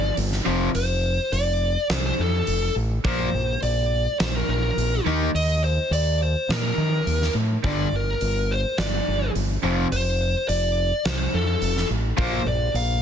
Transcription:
0.00 0.10 G1 medium
0.00 0.15 D5 medium
0.17 0.39 G1 medium
0.17 open hi-hat medium
0.32 snare soft
0.46 0.68 F1 medium
0.46 0.69 F2 medium
0.46 0.69 C3 medium
0.46 0.69 F3 medium
0.75 1.18 F1 medium
0.75 1.33 C5 medium
0.75 open hi-hat medium
1.32 1.75 F1 medium
1.32 1.87 D5 loud
1.32 open hi-hat soft
1.90 2.12 C2 medium
1.90 2.04 C5 medium
1.90 snare medium
1.90 open hi-hat soft
2.06 2.20 C5 medium
2.19 2.41 F2 medium
2.19 2.74 A4 medium
2.47 2.69 F1 medium
2.47 open hi-hat soft
2.76 2.98 A1 medium
3.04 3.26 A#1 medium
3.04 3.28 A#2 medium
3.04 3.28 F3 medium
3.04 3.29 A#3 medium
3.04 3.59 C5 medium
3.04 kick loud
3.04 open hi-hat medium
3.34 3.56 A#1 medium
3.62 4.06 A#1 medium
3.62 4.19 D5 loud
3.62 open hi-hat soft
4.19 4.42 A#1 medium
4.19 4.33 C5 medium
4.19 snare loud
4.19 open hi-hat soft
4.35 4.49 A#4 medium
4.48 4.70 A#1 medium
4.48 5.03 A#4 medium
4.77 4.99 A#1 medium
4.77 open hi-hat soft
5.06 5.28 D#2 medium
5.06 5.29 D#3 medium
5.06 5.29 A#3 medium
5.06 5.30 D#4 medium
5.34 5.77 D#2 medium
5.34 5.62 D#5 medium
5.34 open hi-hat medium
5.64 5.90 C5 medium
5.91 6.34 D#2 medium
5.91 6.19 D5 medium
5.91 open hi-hat medium
6.22 6.51 C5 medium
6.49 6.71 A#2 medium
6.49 7.32 A#4 medium
6.49 snare medium
6.49 open hi-hat soft
6.78 6.99 D#3 medium
7.07 7.28 D#2 medium
7.07 open hi-hat soft
7.22 snare soft
7.35 7.56 A2 medium
7.64 7.85 G1 medium
7.64 7.87 G2 medium
7.64 7.87 D3 medium
7.64 7.87 G3 medium
7.64 7.94 D5 medium
7.64 kick loud
7.64 open hi-hat soft
7.93 8.14 G1 medium
7.93 8.53 A#4 medium
8.21 8.64 G1 medium
8.21 open hi-hat soft
8.51 8.78 C5 medium
8.78 9.00 G1 medium
8.78 9.31 D5 medium
8.78 snare loud
8.78 open hi-hat soft
9.08 9.29 G1 medium
9.35 9.56 G1 medium
9.35 open hi-hat soft
9.63 9.84 F1 medium
9.63 9.86 F2 medium
9.63 9.86 C3 loud
9.63 9.86 F3 medium
9.92 10.34 F1 medium
9.92 10.48 C5 medium
9.92 open hi-hat medium
10.48 10.91 F1 medium
10.48 11.06 D5 loud
10.48 open hi-hat soft
11.05 11.26 C2 medium
11.05 11.18 C5 medium
11.05 snare medium
11.05 open hi-hat soft
11.19 11.34 C5 medium
11.34 11.55 F2 medium
11.34 11.87 A4 medium
11.62 11.83 F1 medium
11.62 open hi-hat medium
11.77 snare soft
11.90 12.11 A1 medium
12.17 12.39 A#1 medium
12.17 12.41 A#2 medium
12.17 12.41 F3 medium
12.17 12.41 A#3 loud
12.17 12.47 C5 medium
12.17 kick loud
12.17 open hi-hat medium
12.46 12.67 A#1 medium
12.46 12.74 D5 medium
12.74 13.02 A#1 medium
12.74 13.02 F5 loud
12.74 open hi-hat soft

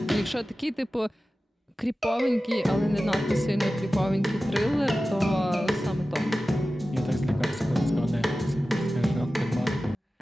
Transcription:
0.10 kick loud
0.10 snare medium
2.03 2.19 D5 medium
2.19 2.48 B4 medium
2.51 2.66 B4 medium
2.65 3.06 A1 loud
2.65 2.84 E3 medium
2.65 2.84 A3 medium
2.65 2.84 C#4 medium
2.65 2.84 F#4 loud
2.65 2.99 A4 medium
2.65 kick loud
2.65 low conga medium
2.65 shaker medium
2.82 high conga medium
2.96 3.31 C#5 medium
2.96 high conga medium
2.96 shaker medium
3.13 3.62 F#1 medium
3.13 3.31 E3 medium
3.13 3.32 A3 medium
3.13 3.32 C#4 medium
3.13 3.32 F#4 medium
3.13 finger snap medium
3.13 cross-stick loud
3.13 shaker medium
3.29 3.61 B4 medium
3.29 kick medium
3.29 low conga medium
3.29 shaker medium
3.60 3.88 E1 loud
3.60 3.80 E3 medium
3.60 3.80 G3 medium
3.60 3.80 B3 medium
3.60 3.80 G4 medium
3.60 4.93 B4 medium
3.60 finger snap medium
3.60 cross-stick medium
3.60 high conga medium
3.60 shaker medium
3.78 shaker medium
3.93 4.34 F#1 medium
3.93 4.12 E3 medium
3.93 4.12 G3 medium
3.93 4.12 B3 medium
3.93 4.12 G4 loud
3.93 kick loud
3.93 shaker medium
4.24 finger snap medium
4.24 cross-stick medium
4.24 high conga medium
4.24 shaker medium
4.41 4.68 E1 medium
4.41 4.85 E3 medium
4.41 4.85 G3 medium
4.41 4.85 B3 medium
4.41 4.85 G4 medium
4.41 high conga medium
4.41 shaker medium
4.56 finger snap medium
4.56 kick loud
4.56 cross-stick medium
4.56 shaker medium
4.73 4.86 E1 medium
4.88 5.43 D1 loud
4.88 5.18 E3 medium
4.88 5.18 A3 medium
4.88 5.18 D4 medium
4.88 5.18 F#4 medium
4.88 5.22 E5 loud
4.88 finger snap medium
4.88 cross-stick medium
4.88 low conga medium
4.88 shaker medium
5.05 shaker medium
5.20 5.39 E3 medium
5.20 5.40 A3 medium
5.20 5.40 D4 medium
5.20 5.40 F#4 loud
5.20 5.51 D5 loud
5.20 kick loud
5.20 low conga medium
5.20 shaker medium
5.37 high conga medium
5.52 6.77 D5 loud
5.52 high conga medium
5.52 shaker medium
5.68 6.18 D1 medium
5.68 5.87 E3 medium
5.68 5.87 A3 medium
5.68 5.87 D4 medium
5.68 5.87 F#4 medium
5.68 finger snap medium
5.68 cross-stick loud
5.68 shaker medium
5.84 kick medium
5.84 low conga medium
5.84 shaker medium
6.16 6.43 E1 medium
6.16 6.35 E3 medium
6.16 6.35 A3 medium
6.16 6.35 D4 medium
6.16 6.35 F#4 medium
6.16 finger snap medium
6.16 cross-stick medium
6.16 high conga medium
6.16 shaker medium
6.32 finger snap medium
6.32 cross-stick loud
6.32 shaker medium
6.48 6.90 G1 loud
6.48 6.67 D3 medium
6.48 6.67 G3 medium
6.48 6.67 B3 medium
6.48 6.67 F#4 loud
6.48 kick loud
6.48 shaker medium
6.80 high conga medium
6.80 shaker medium
6.96 7.24 F#1 medium
6.96 7.14 D3 medium
6.96 7.15 G3 medium
6.96 7.15 B3 medium
6.96 7.15 F#4 medium
6.96 high conga medium
6.96 shaker medium
7.12 kick medium
7.12 shaker medium
7.28 7.56 G1 loud
7.28 mid tom loud
7.44 finger snap medium
7.44 cross-stick medium
7.44 low conga medium
7.44 shaker medium
7.60 7.74 G1 medium
7.60 shaker medium
7.76 8.17 A1 loud
7.76 7.95 E3 medium
7.76 7.95 A3 medium
7.76 7.95 C#4 medium
7.76 7.95 F#4 loud
7.76 kick loud
7.76 low conga medium
7.76 shaker medium
7.92 high conga medium
8.07 high conga medium
8.07 shaker medium
8.24 8.73 F#1 medium
8.24 8.42 E3 medium
8.24 8.42 A3 medium
8.24 8.42 C#4 medium
8.24 8.42 F#4 medium
8.24 finger snap medium
8.24 cross-stick loud
8.24 shaker medium
8.39 kick medium
8.39 low conga medium
8.39 shaker medium
8.71 8.99 E1 loud
8.71 8.90 E3 medium
8.71 8.91 G3 medium
8.71 8.91 B3 medium
8.71 8.91 G4 medium
8.71 finger snap medium
8.71 cross-stick medium
8.71 high conga medium
8.71 shaker medium
8.88 shaker medium
9.03 9.45 F#1 medium
9.03 9.22 E3 medium
9.03 9.22 G3 medium
9.03 9.23 B3 medium
9.03 9.23 G4 loud
9.03 kick loud
9.03 shaker medium
9.35 finger snap medium
9.35 cross-stick medium
9.35 high conga medium
9.35 shaker medium
9.52 9.79 E1 medium
9.52 9.95 E3 medium
9.52 9.95 G3 medium
9.52 9.95 B3 medium
9.52 9.95 G4 medium
9.52 high conga medium
9.52 shaker medium
9.67 finger snap medium
9.67 kick loud
9.67 cross-stick medium
9.67 shaker medium
9.84 9.95 E1 medium
9.84 mid tom loud

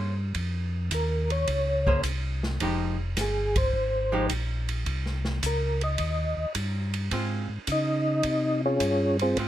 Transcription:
0.00 0.33 G2 medium
0.00 0.14 A#3 medium
0.00 0.14 C#4 medium
0.00 0.14 G#4 medium
0.00 0.14 C5 medium
0.35 0.90 F2 medium
0.35 kick soft
0.35 ride medium
0.91 1.46 D#2 medium
0.91 1.31 A#4 medium
0.91 kick soft
0.91 hi-hat pedal medium
0.91 ride medium
1.30 2.01 C#5 loud
1.30 ride soft
1.47 2.02 C#2 medium
1.47 kick soft
1.47 ride medium
1.87 2.02 A#3 medium
1.87 2.03 C#4 medium
1.87 2.03 G#4 medium
1.87 2.03 C5 medium
1.87 kick medium
2.03 2.59 C2 medium
2.03 kick soft
2.03 hi-hat pedal medium
2.03 ride medium
2.43 snare soft
2.60 3.15 F1 medium
2.60 2.96 F3 medium
2.60 2.96 G#3 medium
2.60 2.96 D#4 medium
2.60 2.97 G4 medium
2.60 kick soft
2.60 ride medium
3.17 3.72 G1 medium
3.17 kick soft
3.17 snare soft
3.17 hi-hat pedal medium
3.17 ride medium
3.21 3.57 G#4 medium
3.56 4.27 C5 loud
3.56 kick soft
3.56 ride medium
3.73 4.28 G#1 medium
3.73 kick soft
4.12 4.28 F3 medium
4.12 4.28 G#3 medium
4.12 4.28 D#4 medium
4.12 4.29 G4 medium
4.30 4.85 A#1 medium
4.30 kick soft
4.30 hi-hat pedal soft
4.30 ride medium
4.69 ride soft
4.86 5.41 C2 medium
4.86 kick soft
4.86 ride medium
5.06 snare soft
5.25 snare soft
5.43 5.98 C#2 medium
5.43 5.82 A#4 medium
5.43 kick soft
5.43 hi-hat pedal medium
5.43 ride medium
5.81 6.53 D#5 medium
5.81 ride soft
5.98 6.35 D#2 medium
5.98 kick soft
5.98 ride medium
6.37 6.46 D#2 soft
6.55 7.10 G2 medium
6.55 kick soft
6.55 hi-hat pedal medium
6.55 ride medium
6.94 ride soft
7.11 7.48 G#2 medium
7.11 7.47 G#3 medium
7.11 7.47 C4 medium
7.11 7.47 F4 medium
7.11 kick soft
7.11 ride medium
7.50 7.59 G#2 soft
7.67 8.23 C#3 medium
7.67 kick soft
7.67 hi-hat pedal medium
7.67 ride medium
7.72 8.61 D#4 medium
7.72 8.61 D#5 medium
8.23 8.79 C3 medium
8.23 kick soft
8.23 ride medium
8.66 9.17 C#4 medium
8.66 9.17 F4 medium
8.66 9.17 G#4 medium
8.66 9.17 C#5 medium
8.80 9.35 G2 medium
8.80 kick soft
8.80 hi-hat pedal soft
8.80 ride medium
9.19 9.38 C4 medium
9.19 9.38 F4 medium
9.19 9.38 G#4 medium
9.19 9.38 C5 loud
9.19 ride soft
9.37 9.48 G#2 medium
9.37 9.48 G#3 medium
9.37 9.48 C4 medium
9.37 9.48 F4 medium
9.37 kick soft
9.37 ride medium

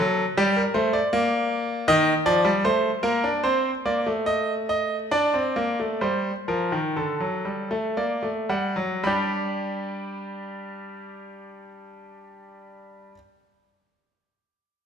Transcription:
0.00 0.23 F#3 loud
0.00 0.23 A4 medium
0.37 0.61 G3 loud
0.37 0.56 G4 medium
0.56 0.75 A#4 medium
0.74 0.98 A3 loud
0.74 0.93 C5 medium
0.93 1.85 D5 medium
1.13 1.86 A#3 loud
1.88 2.12 D#3 loud
1.88 2.12 D#5 loud
2.26 2.45 F3 loud
2.26 2.50 D5 loud
2.45 2.64 G3 loud
2.64 2.89 A3 loud
2.64 2.89 C5 loud
3.03 3.23 A#3 loud
3.03 3.28 A#4 loud
3.24 3.43 D4 medium
3.44 3.69 C4 medium
3.44 3.69 C5 loud
3.86 4.05 A#3 medium
3.86 4.11 D5 medium
4.06 5.09 A3 medium
4.26 4.52 D#5 loud
4.69 4.96 D#5 loud
5.11 5.33 D4 loud
5.11 5.98 D5 loud
5.34 5.55 C4 medium
5.56 5.78 A#3 loud
5.80 6.01 A3 medium
6.01 6.30 G3 medium
6.01 6.30 C5 medium
6.48 6.71 F3 medium
6.48 6.78 A#4 medium
6.72 6.95 D#3 medium
6.96 7.19 D3 medium
6.96 7.93 A4 medium
7.20 7.44 F#3 medium
7.45 7.69 G3 medium
7.71 7.95 A3 medium
7.97 8.22 A#3 medium
7.97 8.29 D5 medium
8.23 8.48 A3 medium
8.49 8.75 G3 medium
8.49 8.83 F#5 medium
8.76 9.03 F#3 medium
9.03 13.11 G3 medium
9.03 13.14 D4 medium
9.03 13.14 G4 medium
9.03 13.11 B5 medium

